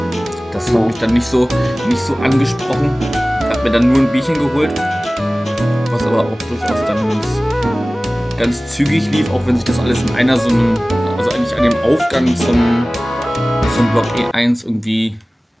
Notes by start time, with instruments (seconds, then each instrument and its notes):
Already playing: upright bass F2, saxophone section E3 A3 B3 G#4, hollow-body jazz guitar F#3 B3 E4 A4, grand piano A3 B3 C#4 E4 G#4, muted trumpet B4
0.12 muted trumpet A4, snare, ride
0.26 upright bass E2, hollow-body jazz guitar F#3 B3 E4 A4, muted trumpet G#4, kick, ride
0.54 muted trumpet F#4
0.66 upright bass D2, hollow-body jazz guitar F#3 B3 E4 A4, kick, hi-hat pedal, ride
0.95 muted trumpet E4, snare, ride
1.05 upright bass C#2, hollow-body jazz guitar C#3 G3 B3, saxophone section C#4 G4, kick, ride
1.10 hollow-body jazz guitar E4
1.49 upright bass B1, hollow-body jazz guitar C#3 G3 B3 E4, grand piano G3 B3 C#4 E4 G4, muted trumpet C#5, kick, hi-hat pedal, ride
1.61 upright bass G1, snare
1.75 upright bass E1, muted trumpet B4, snare, ride
1.86 upright bass F#1, saxophone section F#3 G3 A#3
1.90 hollow-body jazz guitar F#3 A#3 E4 G4, muted trumpet A#4, kick, ride
2.18 grand piano G3 A#3 C#4 E4 F#4, muted trumpet G4
2.31 upright bass A#1, hollow-body jazz guitar F#3 A#3 E4 G4, kick, hi-hat pedal, ride
2.58 muted trumpet F#4, muted upright bass stroke, snare, ride
2.70 upright bass B1, hollow-body jazz guitar B2 A3, saxophone section A3 C#4 D4 E4, kick, ride
2.75 hollow-body jazz guitar D4 E4
3.00 grand piano A3 C#4 D4 E4 F#4, snare
3.12 upright bass A1, hollow-body jazz guitar B2 A3 D4 E4, muted trumpet F#5, kick, snare, hi-hat pedal, ride
3.40 grand piano A3 C#4 D4 E4 A4, muted trumpet E5, kick, ride
3.54 upright bass C#2, hollow-body jazz guitar B2 A3 D4 E4, muted trumpet D5, kick, ride
3.82 muted trumpet C#5, ride
3.93 upright bass D2, hollow-body jazz guitar B2 A3 D4 E4, kick, hi-hat pedal, ride
4.23 muted trumpet B4
4.34 upright bass E2, hollow-body jazz guitar E3 D4 G#4 B4, saxophone section G#3 B3, kick, ride
4.62 grand piano G#3 B3 D4 E4 F#4
4.76 upright bass F#2, hollow-body jazz guitar E3 D4 G#4 B4, muted trumpet F#5, kick, hi-hat pedal, ride
4.90 snare
5.03 muted trumpet E5, muted upright bass stroke, snare, ride
5.16 upright bass G#2, hollow-body jazz guitar E3 D4 G#4 B4, muted trumpet D5, kick, ride
5.44 muted trumpet C#5, snare
5.57 upright bass B2, hollow-body jazz guitar E3 D4 G#4 B4, grand piano G#3 B3 D4 E4 G#4, kick, hi-hat pedal, ride
5.86 muted trumpet B4, ride
5.99 upright bass A2, saxophone section C#3 A3 G#4, hollow-body jazz guitar A3 C#4 G#4 B4, grand piano A3 B3 C#4 E4 G#4, kick, ride
6.40 upright bass E2, hollow-body jazz guitar A3 C#4 G#4 B4, kick, hi-hat pedal, ride
6.61 muted trumpet F#5
6.68 grand piano A3 B3 C#4 E4 G#4, muted trumpet D#5, ride
6.81 upright bass C#2, hollow-body jazz guitar A3 C#4 G#4 B4, muted trumpet E5, kick
6.93 muted trumpet C#5, snare
7.03 muted trumpet A4
7.08 muted upright bass stroke, snare
7.14 muted trumpet E4
7.22 upright bass B1, hollow-body jazz guitar A3 C#4 G#4 B4, muted trumpet F#4, kick, hi-hat pedal, ride
7.34 muted trumpet G#4
7.42 muted trumpet A4
7.50 muted trumpet B4, ride
7.62 upright bass G#1, hollow-body jazz guitar G#2 F#3 B3 C#4, saxophone section G#3 B3 F#4, grand piano A#3 B3 C#4 D#4 F#4, muted trumpet A#4, kick, ride
7.74 muted trumpet D#4
7.84 muted trumpet F#4
7.95 muted trumpet B4
8.03 upright bass A#1, hollow-body jazz guitar G#2 F#3 B3 C#4, kick, hi-hat pedal, ride
8.31 ride
8.43 upright bass C#2, hollow-body jazz guitar C#3 B3 F4 G#4, saxophone section G#3 F4, kick, ride
8.85 upright bass G#1, hollow-body jazz guitar C#3 B3 F4 G#4, kick, hi-hat pedal, ride
9.12 grand piano A3 B3 C#4 E4 G#4, snare, ride
9.26 upright bass F#1, saxophone section E3 A3 G#4, hollow-body jazz guitar F#3 B3 E4 A4, kick, ride
9.66 upright bass E1, hollow-body jazz guitar F#3 B3 E4 A4, grand piano A3 B3 C#4 E4 G#4, kick, hi-hat pedal, ride
9.94 snare
10.07 upright bass A1, hollow-body jazz guitar F#3 B3 E4 A4, kick, ride
10.36 muted trumpet C#5, ride
10.48 upright bass B1, hollow-body jazz guitar F#3 B3 E4 A4, muted trumpet B4, kick, hi-hat pedal, ride
10.62 upright bass A1
10.76 upright bass F#1, muted trumpet G#4, ride
10.89 upright bass F#2, hollow-body jazz guitar B2 A3 D4 F#4, saxophone section D3 F#4, grand piano F#3 B3 C#4 D4 A4, muted trumpet A4, kick, ride
11.17 muted trumpet B4
11.30 upright bass D2, hollow-body jazz guitar B2 A3 D4 F#4, muted trumpet C#5, kick, snare, hi-hat pedal, ride
11.58 muted trumpet D5, kick
11.71 upright bass E2, hollow-body jazz guitar E3 G#3 D4 F4, saxophone section E3 G#3 D4 F4, muted trumpet C#5, kick, ride
11.98 muted trumpet F5, muted upright bass stroke, snare
12.12 upright bass F2, hollow-body jazz guitar E3 G#3 D4 F4, snare, hi-hat pedal
12.25 snare
12.39 trombone section B2 D3 G#3, saxophone section F3 B3 D4 G#4, grand piano A3 B3 C#4 E4 G#4, snare
12.53 upright bass E2, trombone section C#3 E3 A3, saxophone section E3 B3 C#4 A4, hollow-body jazz guitar A3 C#4 G#4 B4, kick, crash
12.82 trombone section E3 G#3 B3, saxophone section G#3 C#4 E4 B4
12.94 upright bass C#2, trombone section E3 G#3 C#4, hollow-body jazz guitar A3 C#4 G#4 B4, saxophone section B3 E4 G#4 C#5, kick, hi-hat pedal, ride
13.22 trombone section G#3 C#4 E4, saxophone section C#4 G#4 B4 E5, ride
13.35 upright bass B1, hollow-body jazz guitar A3 C#4 G#4 B4, kick, ride
13.62 trombone section E3 G#3 C#4, grand piano A3 B3 C#4 E4 G#4, saxophone section B3 E4 G#4 C#5, kick, crash
13.74 upright bass A1, hollow-body jazz guitar A3 C#4 G#4 B4, hi-hat pedal
14.03 trombone section F3 G#3 B3, saxophone section G#3 C#4 F4 B4, snare, ride
14.16 upright bass C#2, hollow-body jazz guitar C#3 A3 B3 F4, kick, ride